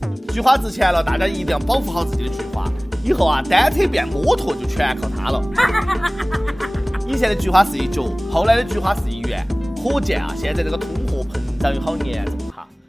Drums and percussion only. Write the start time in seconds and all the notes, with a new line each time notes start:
0.03 shaker
0.16 shaker
0.29 cross-stick, open hi-hat, shaker
0.42 shaker
0.55 shaker
0.69 shaker
0.81 cross-stick, open hi-hat, shaker
0.95 shaker
1.08 kick, low conga, shaker
1.22 shaker
1.34 open hi-hat, shaker
1.48 cross-stick, low bongo, shaker
1.60 kick, high bongo, shaker
1.74 cross-stick, shaker
1.87 open hi-hat, high bongo, shaker
2.01 shaker
2.13 kick, low conga, shaker
2.27 low bongo, shaker
2.39 cross-stick, open hi-hat, shaker
2.53 kick, low bongo, shaker
2.66 kick, high bongo, shaker
2.79 shaker
2.92 cross-stick, open hi-hat, low bongo, low conga, shaker
3.06 shaker
3.18 kick, low conga, shaker
3.32 shaker
3.45 open hi-hat, shaker
3.58 cross-stick, low bongo, shaker
3.71 kick, high bongo, shaker
3.85 cross-stick, shaker
3.97 open hi-hat, high bongo, shaker
4.11 shaker
4.23 kick, low conga, shaker
4.37 low bongo, shaker
4.50 cross-stick, open hi-hat, shaker
4.64 kick, low bongo, shaker
4.76 kick, high bongo, shaker
4.90 shaker
5.03 cross-stick, open hi-hat, low bongo, low conga, shaker
5.16 shaker
5.29 kick, low conga, shaker
5.43 shaker
5.55 open hi-hat, shaker
5.69 cross-stick, low bongo, shaker
5.81 kick, high bongo, shaker
5.95 cross-stick, shaker
6.08 open hi-hat, high bongo, shaker
6.22 shaker
6.34 kick, low conga, shaker
6.48 low bongo, shaker
6.60 cross-stick, open hi-hat, shaker
6.74 kick, low bongo, shaker
6.87 kick, high bongo, shaker
7.00 shaker
7.13 cross-stick, open hi-hat, low bongo, low conga, shaker
7.27 shaker
7.39 kick, low conga, shaker
7.53 shaker
7.66 open hi-hat, shaker
7.79 cross-stick, low bongo, shaker
7.92 kick, high bongo, shaker
8.06 shaker
8.18 open hi-hat, high bongo, shaker
8.32 shaker
8.44 kick, low conga, shaker
8.58 low bongo, shaker
8.71 cross-stick, open hi-hat, shaker
8.85 kick, low bongo, shaker
8.97 kick, high bongo, shaker
9.11 shaker
9.24 cross-stick, open hi-hat, low bongo, low conga, shaker
9.37 shaker
9.50 kick, low conga, shaker
9.64 shaker
9.76 open hi-hat, shaker
9.90 cross-stick, low bongo, shaker
10.03 kick, high bongo, shaker
10.16 cross-stick, shaker
10.29 open hi-hat, high bongo, shaker
10.43 shaker
10.55 kick, low conga, shaker
10.69 low bongo, shaker
10.81 cross-stick, open hi-hat, shaker
10.95 kick, low bongo, shaker
11.08 kick, high bongo, shaker
11.21 shaker
11.34 cross-stick, open hi-hat, low bongo, low conga, shaker
11.48 shaker
11.60 kick, low conga, shaker
11.74 shaker
11.87 open hi-hat, shaker
12.00 cross-stick, low bongo, shaker
12.13 kick, high bongo, shaker
12.27 cross-stick, shaker
12.39 open hi-hat, high bongo, shaker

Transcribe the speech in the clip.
菊花值钱了，大家一定要保护好自己的菊花。以后啊，单车变摩托就全靠它了。以前的菊花是一角，后来的菊花是一元，可见啊，现在这个通货膨胀有好严重哈。